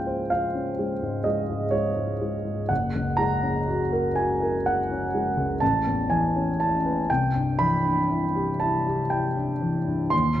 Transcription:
grand piano
Already playing: C#2 G#2 G#3 C#4 F4 C5 F5 G5 G#5
0.07 C5
0.30 F4 F5
0.55 C#4
0.79 G#3
1.02 G#2
1.24 G#3 D#5
1.49 G#2
1.71 G#3 C#5
1.96 G#2
2.21 G#3
2.45 G#2
2.69 F#1 F#5
2.95 C#2
3.17 G#3 A#5
3.43 C#4
3.68 F#4
3.93 A#4
4.16 F#4 G#5
4.42 A#4
4.66 F#4 F#5
4.91 C#4
5.15 G#3
5.37 C#2
5.60 A1 A5
5.87 E2
6.10 E3 G#5
6.36 C#4
6.60 E4 A5
6.86 B4
7.10 C2 G5
7.36 G2
7.59 E3 B5
7.85 D4
8.10 E4
8.35 G4
8.60 E4 A5
8.86 G4
9.10 E4 G5
9.36 D4
9.62 E3
9.87 G2
10.10 D#2 C6
10.36 A#2

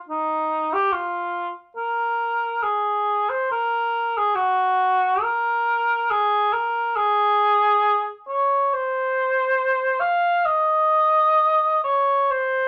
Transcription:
cor anglais
0.09 D#4
0.74 G4
0.92 F4
1.77 A#4
2.63 G#4
3.30 C5
3.52 A#4
4.17 G#4
4.35 F#4
5.22 A#4
6.11 G#4
6.53 A#4
6.97 G#4
8.28 C#5
8.73 C5
10.01 F5
10.45 D#5
11.84 C#5
12.30 C5

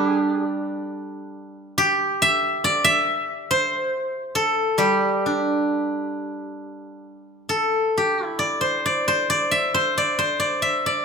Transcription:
guzheng
Already playing: G3 D4 G4 A4
0.08 G#4
0.20 G4
1.78 G4
2.22 E5
2.64 D5
2.84 E5
3.51 C5
4.35 A4
4.78 G3 G4
5.26 D4
7.49 A4
7.98 G4
8.26 E4
8.39 D5
8.61 C5
8.86 D5
9.08 C5
9.30 D5
9.51 E5
9.74 C5
9.98 D5
10.19 C5
10.40 D5
10.62 E5
10.86 D5

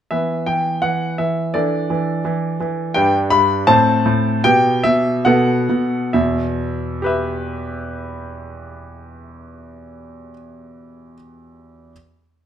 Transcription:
grand piano
0.11 E3 B3 B4 E5
0.46 E3 G5
0.82 E3 F#5
1.18 E3 E5
1.54 E3 D4 A4 D5
1.90 E3
2.25 E3
2.60 E3
2.94 G2 D4 B4 G5
3.30 G2 B5
3.67 A2 C4 C5 A5
4.06 A2
4.44 B2 B3 G4 G5
4.83 B2 E5
5.25 B2 B3 A4 F#5
5.69 B2
6.13 E2 B2 E5
7.02 G4 B4
7.06 E5

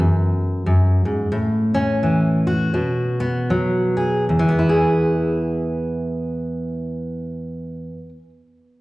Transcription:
steel-string acoustic guitar
0.00 F#2
0.66 F#2
1.05 G#2
1.32 A2
1.74 C#4
2.03 E3
2.47 F#4
2.74 B2
3.20 B3
3.50 F#3
3.97 G#4
4.29 E2
4.39 E3
4.49 B3
4.59 E4
4.69 G#4

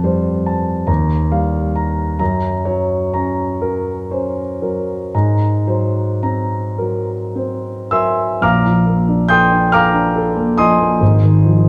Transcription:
grand piano
Already playing: F2 A5
0.04 G3 C5
0.46 A5
0.87 D#2 A#5
1.32 G3 F5
1.76 A#5
2.19 F#2 A#5
2.65 F#3 C#5
3.14 C#4 A#5
3.61 F#3 A#4
4.11 C#4 C5
4.62 F#3 A#4
5.14 G#2 A#5
5.67 F#3 C5
6.23 C4 A#5
6.78 F#3 A#4
7.36 C4 C5
7.91 F#3 A#4 E5 G#5 C6 E6
8.41 A#1 A#2 F5 A#5 D6 F6
8.65 F3
8.86 A#3
9.08 D4
9.29 A4 G5 C6 D#6 G6
9.51 D4
9.72 A4 F5 A#5 D6 F6
9.94 D4
10.16 A4
10.37 A#3
10.58 F3 D#5 G#5 C6 D#6
10.80 A#3
11.00 G#1 G#2
11.23 D#3
11.46 F3

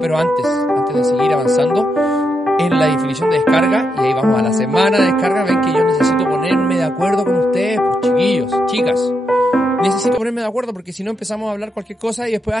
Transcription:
grand piano
0.19 B4
0.44 D4
0.69 G4
0.94 B3
1.19 G4
1.45 B3
1.70 G4
1.96 D4
2.46 G4
2.71 C4
3.22 A4
3.47 C4
3.98 G4
4.23 A3
4.73 A4
4.98 C4
5.23 G4
5.49 C4
5.74 A4
6.00 C4
6.25 G4
6.51 C4
7.01 G4
7.26 B3
7.77 G4
8.03 B3
8.52 G4
8.78 B3
9.28 B4
9.53 C4
9.78 G4
10.04 B3

